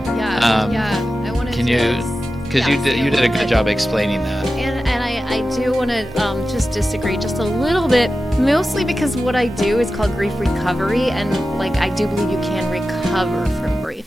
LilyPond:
<<
  \new Staff \with { instrumentName = "Clean electric guitar" } { \time 4/4 \key f \minor \tempo 4 = 70 des16 bes16 f'16 des'16 f'16 bes16 des'16 f'16 des16 bes16 f'16 des'16 f'16 bes16 des'16 f'16 | r16 c'16 g'16 ees'16 g'16 c'16 ees'16 g'16 c16 c'16 g'16 ees'16 g'16 c'16 ees'16 g'16 | f,16 aes16 f'16 c'16 f'16 aes16 c'16 f'16 f,16 aes16 f'16 c'16 f'16 aes16 c'16 f'16 | ees16 bes16 f'16 ees'16 f'16 bes16 ees'16 f'16 ees16 bes16 f'16 ees'16 f'16 bes16 ees'16 f'16 | }
  \new Staff \with { instrumentName = "French horn" } { \time 4/4 \key f \minor bes4. r2 f'8 | ees'4 des'8 c'4. c'8 ees'8 | ees'8 f'8 ees'4. r4 bes8 | c'4 des'4 ees'4 f'8 ees'8 | }
  \new Staff \with { instrumentName = "Upright piano" } { \time 4/4 \key f \minor <bes des' f'>4 <bes des' f'>4 <bes des' f'>4 <bes des' f'>4 | <c' ees' g'>4 <ees' g' c''>4 <c' ees' g'>4 <c' ees' g'>4 | <aes ees' f'>4 <aes ees' aes'>4 <aes ees' f'>4 <aes ees' f'>4 | <bes ees' f'>4 <bes ees' g'>4 <bes ees' f'>4 <bes ees' f'>4 | }
  \new Staff \with { instrumentName = "Upright piano" } { \clef bass \time 4/4 \key f \minor des4. r2 r8 | ees4. r2 r8 | r1 | ees4. r2 r8 | }
  \new Staff \with { instrumentName = "Fretless electric bass" } { \clef bass \time 4/4 \key f \minor des,8. des,8. f,,2 bes,,8 | c,8. c,8. g,,4. g,,8 g,,8 | f,,8. f,,8. c,2 des,8 | ees,8. ees,8. bes,,4. bes,,8 c,8 | }
  \new DrumStaff \with { instrumentName = "Drums" } \drummode { \time 4/4 hh16 hh16 hh8 <hh sn>8 <hh bd>8 hh8 hh16 hh16 sn8 sn16 sn16 | <hh bd>8 hh8 <hh sn>8 <hh bd>8 hh8 hh8 <hh sn>8 <hh bd>16 bd16 | hh16 hh16 hh8 <hh sn>8 <hh bd>8 hh8 hh16 hh16 <hh sn>8 <hh bd>8 | <hh bd>16 hh16 hh8 <hh sn>8 <hh bd>8 hh8 hh16 hh16 <hh sn>8 <hh bd>16 bd16 | }
>>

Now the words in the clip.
Yeah, um, yeah. I wanted. Can to... you because yeah, you did you did a good bit. job explaining that. And and I, I do want to um, just disagree just a little bit, mostly because what I do is called grief recovery, and like I do believe you can recover from grief.